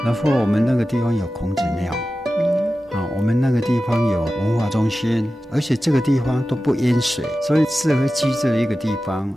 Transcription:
Already playing: steel-string acoustic guitar G2 G3 B3 D4 B4, resonator guitar played with a steel bar D5
0.26 steel-string acoustic guitar D4, resonator guitar played with a steel bar D5
0.60 steel-string acoustic guitar G3
0.94 steel-string acoustic guitar B4
1.19 resonator guitar played with a steel bar C5
1.57 steel-string acoustic guitar G2, resonator guitar played with a steel bar F5
1.92 steel-string acoustic guitar B4, resonator guitar played with a steel bar G5
2.25 steel-string acoustic guitar D4, resonator guitar played with a steel bar D5
2.57 steel-string acoustic guitar G3
2.91 steel-string acoustic guitar B4
3.57 steel-string acoustic guitar G2
3.62 resonator guitar played with a steel bar B4
3.91 steel-string acoustic guitar B4, resonator guitar played with a steel bar D5
4.25 steel-string acoustic guitar D4, resonator guitar played with a steel bar B4
4.59 steel-string acoustic guitar G3, resonator guitar played with a steel bar B4
4.92 steel-string acoustic guitar D4
5.57 steel-string acoustic guitar G2
5.91 steel-string acoustic guitar B4
6.24 steel-string acoustic guitar D4
6.57 steel-string acoustic guitar G3
6.91 steel-string acoustic guitar B4
7.24 resonator guitar played with a steel bar D5
7.55 steel-string acoustic guitar G2, resonator guitar played with a steel bar B4
7.89 steel-string acoustic guitar B4, resonator guitar played with a steel bar D5
8.21 steel-string acoustic guitar D4, resonator guitar played with a steel bar D5
8.53 steel-string acoustic guitar G3
8.87 steel-string acoustic guitar B4

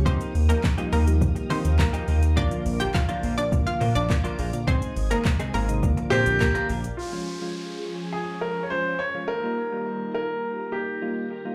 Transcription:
Already playing: analog synth bass C#2
0.05 clean electric guitar F3 A#3 D#4 G4, synth pluck C4 C5, string machine A#4 F5 G5 D#6, kick, shaker
0.21 closed hi-hat, shaker
0.34 analog synth bass D#2, muted clean electric guitar stroke, open hi-hat, shaker
0.49 clean electric guitar F3 A#3 D#4 G4, synth pluck A#3 A#4, closed hi-hat, shaker
0.64 kick, snare, clap, shaker
0.78 synth keys F3 G3 A#3 D#4 F4, clean electric guitar F3 A#3 D#4 G4, closed hi-hat, shaker
0.92 analog synth bass D#2, clean electric guitar F3 A#3 D#4 G4, synth pluck A#3 A#4, open hi-hat, shaker
1.06 synth keys F3 G3 A#3 D#4 G4, closed hi-hat, shaker
1.21 muted clean electric guitar stroke, kick, shaker
1.36 muted clean electric guitar stroke, closed hi-hat, shaker
1.50 analog synth bass D#3, clean electric guitar F3 A#3 D#4 G4, synth pluck C4 C5, open hi-hat, shaker
1.64 analog synth bass D#2, clean electric guitar F3 A#3 D#4 G4, closed hi-hat, shaker
1.79 synth pluck A#3 A#4, muted clean electric guitar stroke, kick, snare, clap, shaker
1.93 clean electric guitar F3 A#3 D#4 G4, closed hi-hat, shaker
2.08 analog synth bass D#2, clean electric guitar F3 A#3 D#4 G4, open hi-hat, shaker
2.22 muted clean electric guitar stroke, closed hi-hat, shaker
2.36 clean electric guitar F3 A#3 D4 F4, synth pluck D4 D5, string machine D5 D6, kick, shaker
2.51 synth keys D3 F3 A#3 D4 F4, closed hi-hat, shaker
2.65 analog synth bass A#1, muted clean electric guitar stroke, open hi-hat, shaker
2.80 clean electric guitar F3 A#3 D4 F4, synth pluck G4 G5, closed hi-hat, shaker
2.94 synth pluck F4 F5, kick, snare, clap, shaker
3.09 synth keys D3 F3 A#3 D4 F4, clean electric guitar F3 A#3 D4 F4, closed hi-hat, shaker
3.23 analog synth bass A#1, clean electric guitar F3 A#3 D4 F4, open hi-hat, shaker
3.38 synth pluck D4 D5, closed hi-hat, shaker
3.52 synth keys D3 F3 A#3 D4 F4, muted clean electric guitar stroke, kick, shaker
3.66 synth pluck F4 F5, muted clean electric guitar stroke, closed hi-hat, shaker
3.81 analog synth bass A#2, clean electric guitar F3 A#3 D4 F4, open hi-hat, shaker
3.95 analog synth bass A#1, clean electric guitar F3 D4 F4, synth pluck D4 D5, closed hi-hat, shaker
4.10 synth keys D3 F3 A#3 D4 F4, muted clean electric guitar stroke, kick, snare, clap, shaker
4.24 clean electric guitar F3 A#3 D4 F4, closed hi-hat, shaker
4.38 analog synth bass A#1, clean electric guitar F3 A#3 D4 F4, synth keys D4 G#4, open hi-hat, shaker
4.53 synth keys D3 F3 A#3 D4 F4, closed hi-hat, shaker
4.67 clean electric guitar G#3 C4 D#4 G#4, synth pluck C4 C5, string machine C5 D#5 G#5 D#6, kick, shaker
4.82 closed hi-hat, shaker
4.96 analog synth bass G#1, muted clean electric guitar stroke, open hi-hat, shaker
5.10 clean electric guitar G#3 C4 D#4 G#4, synth pluck A#3 A#4, closed hi-hat, shaker
5.25 muted clean electric guitar stroke, kick, snare, clap, shaker
5.39 synth keys C3 D#3 G#3 C4 D#4, clean electric guitar G#3 C4 D#4 G#4, closed hi-hat, shaker
5.54 analog synth bass G#1, clean electric guitar G#3 C4 D#4 G#4, synth pluck A#3 A#4, open hi-hat, shaker
5.68 synth keys C3 D#3 G#3 C4 D#4, muted clean electric guitar stroke, closed hi-hat, shaker
5.83 synth keys D3 F3 A#3 D4 F4, string machine A#4 D5 F5 D6, muted clean electric guitar stroke, kick, shaker
5.97 muted clean electric guitar stroke, closed hi-hat, shaker
6.10 analog synth bass A#2, clean electric guitar A#3 D4 F4 A#4, synth pluck C4 C5, grand piano G4, open hi-hat, shaker
6.26 analog synth bass A#1, clean electric guitar A#3 D4 F4 A#4, closed hi-hat, shaker
6.41 synth pluck A#3 A#4, kick, snare, clap, shaker
6.55 clean electric guitar A#3 D4 F4 A#4, closed hi-hat, shaker
6.69 analog synth bass A#1, clean electric guitar A#3 D4 F4 A#4, open hi-hat, shaker
6.84 muted clean electric guitar stroke, closed hi-hat, shaker
6.97 string machine F3 G#3 C#4 G#4 C#5, grand piano F4, downlifter
7.13 synth keys F3 G#3 C#4 F4
7.42 synth keys F3 G#3 C#4 F4
8.12 grand piano G#4
8.41 grand piano A#4
8.63 grand piano C#5
8.70 synth keys F3 G#3 C#4 F4, grand piano C5
8.99 grand piano C#5
9.15 synth keys F3 G#3 C#4 F4
9.28 string machine D#3 G3 A#3 F4 A#4, grand piano A#4
9.44 synth keys G3 A#3 D#4 F4
9.72 synth keys G3 A#3 D#4 F4
10.14 grand piano A#4
10.72 grand piano G4
11.02 synth keys G3 A#3 D#4 F4
11.45 synth keys G3 A#3 D#4 F4

